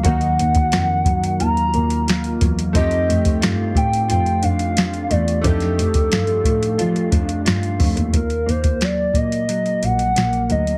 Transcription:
<<
  \new Staff \with { instrumentName = "Soft synth lead" } { \time 4/4 \key ees \lydian \tempo 4 = 89 ges''2 bes''4. r8 | ees''4 r8 g''8 g''8 f''4 d''8 | a'2.~ a'8 r8 | bes'8 c''8 d''8 ees''4 ges''4 ees''8 | }
  \new Staff \with { instrumentName = "Synth keys" } { \time 4/4 \key ees \lydian <bes ees' ges'>1 | <a c' ees' g'>1 | <a d' ees' g'>1 | r1 | }
  \new Staff \with { instrumentName = "Clean electric guitar" } { \time 4/4 \key ees \lydian <ees ges bes>4. ges8 f'8 bes8 f'8 ges8 | r8 a8 f'8 a8 f'8 d'8 f'8 a8 | f,8 a8 f'8 a8 f'8 d'8 f'8 a8 | r8 bes8 ges8 bes8 ges4 bes8 ges8 | }
  \new Staff \with { instrumentName = "Double bass" } { \clef bass \time 4/4 \key ees \lydian ees,8 ees,8 f,8 ges,8 ees,8 ees,4 e,8 | f,8 f,8 g,8 a,8 f,8 f,4 e,8 | f,8 f,8 g,8 a,8 f8 f,8 g,16 r16 f,16 ees,16 | ees,8 ees,4 bes,4 bes,,8 bes,,8 d,8 | }
  \new DrumStaff \with { instrumentName = "Drums" } \drummode { \time 4/4 <hh bd>16 hh16 hh16 <hh bd>16 <hh sn>8 <hh bd>16 hh16 hh16 hh16 hh16 hh16 <hh sn>16 hh16 <hh bd>16 hh16 | <hh bd>16 hh16 hh16 <hh bd>16 <hh sn>8 <hh bd>16 hh16 hh16 hh16 hh16 hh16 <hh sn>16 hh16 hh16 hh16 | <hh bd>16 <hh sn>16 hh16 <hh bd>16 <hh sn>16 hh16 <hh bd>16 hh16 hh16 hh16 <hh bd>16 hh16 <hh sn>16 hh16 <hho bd>16 hh16 | <hh bd>16 hh16 hh16 <hh bd>16 <hh sn>8 <hh bd>16 hh16 hh16 hh16 hh16 hh16 <hh sn>16 hh16 hh16 hh16 | }
>>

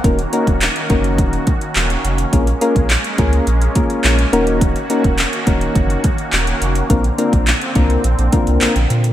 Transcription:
<<
  \new Staff \with { instrumentName = "Synth keys" } { \time 4/4 \key ees \dorian \tempo 4 = 105 <bes des' ees' ges' bes'>16 r16 <bes des' ees' ges' bes'>8 r8 <bes des' ees' ges' bes'>4 r4. | <bes des' f' aes' bes'>16 r16 <bes des' f' aes' bes'>8 r8 <bes des' f' aes' bes'>8 r8 <bes des' f' aes' bes'>8 r8 <bes des' ees' ges' bes'>8~ | <bes des' ees' ges' bes'>8 <bes des' ees' ges' bes'>8 r8 <bes des' ees' ges' bes'>4 r4. | <bes c' d' f' bes'>16 r16 <bes c' d' f' bes'>8 r8 <bes c' d' f' bes'>8 r8 <bes c' d' f' bes'>8 r4 | }
  \new Staff \with { instrumentName = "Supersaw synth" } { \time 4/4 \key ees \dorian << { <ees ges'>1 | aes2.~ aes8 <ees ges'>8~ | <ees ges'>1 | <d c'>1 | } \\ { <bes des'>1 | bes1~ | bes1~ | bes1 | } >> }
  \new Staff \with { instrumentName = "Sub bass" } { \clef bass \time 4/4 \key ees \dorian ees,,8 r16 ees,,8 r16 ges,,8 ees,,8 r8 ees,,8 f,,8 | bes,,8 r16 bes,,8 r16 des,8 bes,,8 r8 bes,,8 ees,,8~ | ees,,8 r16 ees,,8 r16 ees,,8 ges,,8 r8 ees,,8 f,,8 | bes,,8 r16 bes,,8 r16 c,8 bes,,16 bes,,16 r16 c,16 bes,,16 bes,,16 bes,8 | }
  \new DrumStaff \with { instrumentName = "Drums" } \drummode { \time 4/4 <hh bd>16 hh16 hh16 <hh bd>16 <hc hh>16 hh16 <hh bd>16 hh16 <hh bd>16 hh16 <hh bd>16 hh16 <hc hh>16 hh16 hh16 hh16 | <hh bd>16 hh16 hh16 <hh bd>16 <hc hh>16 hh16 <hh bd>16 hh16 hh16 hh16 <hh bd>16 hh16 <hc hh>16 hh16 hh16 hh16 | <hh bd>16 hh16 hh16 <hh bd>16 <hc hh>16 hh16 <hh bd>16 hh16 <hh bd>16 hh16 <hh bd>16 hh16 <hc hh>16 hh16 hh16 hh16 | <hh bd>16 hh16 hh16 <hh bd>16 <hc hh>16 hh16 <hh bd>16 hh16 hh16 hh16 <hh bd>16 hh16 <hc hh>16 hh16 hh16 hh16 | }
>>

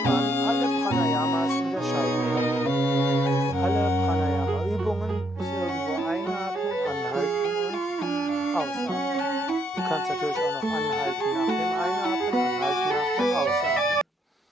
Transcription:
<<
  \new Staff \with { instrumentName = "Violin" } { \time 6/8 \key fis \major \tempo 4. = 69 eis''4 gis''8 ais''4 cis'''8 | cis''4 dis''8 eis''4 gis''8 | fis''4. r4. | \key fis \minor a''8 cis'''8 a''8 cis'''8 a''8 cis'''8 |
cis'''8 eis'''8 cis'''8 eis'''8 cis'''8 eis'''8 | cis'''8 fis'''8 cis'''8 fis'''8 cis'''8 fis'''8 | cis'''8 a''8 cis'''8 a''8 cis'''8 a''8 | b''8 d'''8 b''8 d'''8 b''8 d'''8 | }
  \new Staff \with { instrumentName = "Violin" } { \time 6/8 \key fis \major gis'8 gis'4 fis'8 fis'4 | gis'8. ais'8. b'4. | ais'2~ ais'8. r16 | \key fis \minor cis''8 fis''8 cis''8 fis''8 cis''8 fis''8 |
eis''8 gis''8 eis''8 gis''8 eis''8 gis''8 | fis''8 a''8 fis''8 a''8 fis''8 a''8 | a''8 fis''8 a''8 fis''8 a''8 fis''8 | fis''8 gis''8 fis''8 gis''8 fis''8 gis''8 | }
  \new Staff \with { instrumentName = "Cello" } { \time 6/8 \key fis \major b,4. ais,4. | b,4. cis4. | fis,2~ fis,8 r8 | \key fis \minor cis'4 e'8 fis'8 gis'16 b'16 a'8 |
gis'4 eis'8 d'4 cis'16 b16 | cis'4 e'8 fis'4 b'8 | a'8. fis'16 gis'16 e'16 fis'4 e'16 gis'16 | fis'4 a'8 b'16 cis''16 d''16 e''16 d''8 | }
  \new Staff \with { instrumentName = "Viola" } { \time 6/8 \key fis \major cis'8 cis'4 cis'8 cis'4 | dis'4. cis'4. | cis'4. gis'8 fis'8 gis'8 | \key fis \minor fis4. fis4. |
eis4. eis4. | fis4. fis4. | a4. a4. | b4. b4. | }
>>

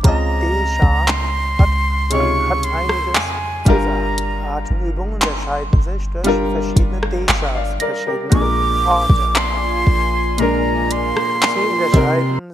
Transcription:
<<
  \new Staff \with { instrumentName = "Synth bell" } { \time 4/4 \key bes \mixolydian \tempo 4 = 58 <bes'' d'''>4. r2 r8 | r4 c'''4. r4 bes'''8~ | bes'''8 r2. r8 | }
  \new Staff \with { instrumentName = "Flute" } { \time 4/4 \key bes \mixolydian bes''4 c'''4 des'''8 c'''8 aes''8 bes''8~ | bes''8 r2. r8 | d'''4 c'''4 bes''8 c'''4. | }
  \new Staff \with { instrumentName = "Analog synth pad" } { \time 4/4 \key bes \mixolydian << { r1 | r1 | <f' d'' aes''>2.~ <f' d'' aes''>8 <ees' ees'' bes''>8 | } \\ { r1 | r1 | bes'1 | } >> }
  \new Staff \with { instrumentName = "Grand piano" } { \time 4/4 \key bes \mixolydian << { r1 | r2. r16 <d'' f''>16 <bes' d''>16 <g' bes'>16~ | <g' bes'>16 r2. r8. | } \\ { <des c' f' ees''>4. r8 <c des ees' f' des''>4. <g d' f' bes'>8~ | <g d' f' bes'>4 r4 <g d' f' bes'>4. r8 | <bes, aes d' aes' bes'>4. r8 <bes, aes d' bes'>4. <c c' ees' bes'>8 | } >> }
  \new Staff \with { instrumentName = "808-style bass" } { \clef bass \time 4/4 \key bes \mixolydian des,8. des,8. des,4. f,8 g,,8~ | g,,8 g,,4 g,,4 g,,8 g,,8 r8 | bes,,8. bes,,8. bes,,4~ bes,,16 r8. c8 | }
  \new DrumStaff \with { instrumentName = "Drums" } \drummode { \time 4/4 <hh bd>8. bd16 <hc hh>8 bd8 hh8 hh16 ss16 <hc hh>8 <hh bd>8 | hh4 <hc hh>8 bd8 hh8 <hh bd>16 ss16 <hc hh>8 hh8 | <hh bd>8. bd16 <hc hh>8 bd8 hh8 hh16 ss16 <hc hh>8 <hh bd>8 | }
>>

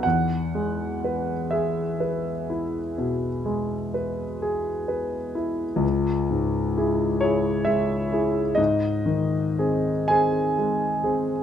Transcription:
\new Staff \with { instrumentName = "Grand piano" } { \time 12/8 \key e \major \tempo 4. = 42 << { fis''4. e''1 r8 | \key cis \minor r4. cis''8 e''4 dis''4. gis''4. | } \\ { e,8 gis8 b'8 gis'8 b'8 e'8 b,8 gis8 b'8 gis'8 b'8 e'8 | cis,8 gis,8 <e' gis'>8 <e' gis'>8 gis8 <e' gis'>8 gis,8 dis8 <bis gis'>8 <bis gis'>8 gis8 <bis gis'>8 | } >> }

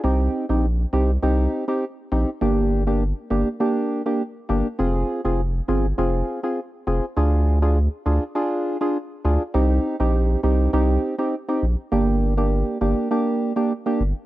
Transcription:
<<
  \new Staff \with { instrumentName = "Synth stab" } { \time 4/4 \key c \minor \tempo 4 = 101 <c' ees' g'>8. <c' ees' g'>16 r8 <c' ees' g'>16 r16 <c' ees' g'>8. <c' ees' g'>16 r8 <c' ees' g'>16 r16 | <bes d' g'>8. <bes d' g'>16 r8 <bes d' g'>16 r16 <bes d' g'>8. <bes d' g'>16 r8 <bes d' g'>16 r16 | <c' f' aes'>8. <c' f' aes'>16 r8 <c' f' aes'>16 r16 <c' f' aes'>8. <c' f' aes'>16 r8 <c' f' aes'>16 r16 | <d' f' aes'>8. <d' f' aes'>16 r8 <d' f' aes'>16 r16 <d' f' aes'>8. <d' f' aes'>16 r8 <d' f' aes'>16 r16 |
<c' ees' g'>8. <c' ees' g'>8. <c' ees' g'>8 <c' ees' g'>8. <c' ees' g'>16 r16 <c' ees' g'>16 r8 | <bes d' g'>8. <bes d' g'>8. <bes d' g'>8 <bes d' g'>8. <bes d' g'>16 r16 <bes d' g'>16 r8 | }
  \new Staff \with { instrumentName = "Sub bass" } { \clef bass \time 4/4 \key c \minor c,8 r16 bes,,8. c,8 c,8 r4 bes,,16 r16 | g,,4~ g,,16 r16 g,,16 r4. r16 g,,16 r16 | f,,8 r16 f,,8. g,,8 f,,8 r4 f,,16 r16 | d,4~ d,16 r16 d,16 r4. r16 d,16 r16 |
c,8 r16 bes,,8. c,8 c,8 r4 bes,,16 r16 | g,,4~ g,,16 r16 g,,16 r4. r16 g,,16 r16 | }
>>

